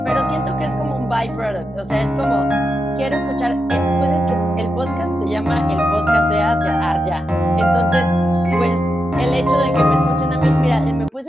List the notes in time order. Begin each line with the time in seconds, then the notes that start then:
Already playing: G#3 C4 D#4 C5 C6 F6
0.07 C2 D#5 D#6
0.66 G#3
1.29 D#4
1.90 C#2
2.23 F5 F6
2.50 G#3 G#5 G#6
3.11 C#4 F4 A#5 A#6
3.70 F2 G#5 G#6
4.29 G#3
4.85 C#4 F4
5.46 D#2
5.78 D#5 D#6
6.07 A#3 F5 F6
6.61 G#6
6.67 D#4 A#4 G5 G6
7.28 F2
7.61 F5 F6
7.92 F3 G#5 G#6
8.45 C#7
8.51 C4 G#4 C6 C7
9.12 C#2 F3 A#4
9.16 C#4
9.46 C5 C6
9.74 D#2 D#3 C4 G#4 D#6
9.79 C4 D#5
10.41 D#2 D#3 C#4 G4 A#4 A#5
10.45 G4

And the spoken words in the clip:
pero siento que es como un byproduct, o sea, es como, quiero escuchar, eh, pues es que el podcast se llama el podcast de Asya, Asya. Entonces, pues, pues, el hecho de que me escuchen a mí, mira, eh, me puse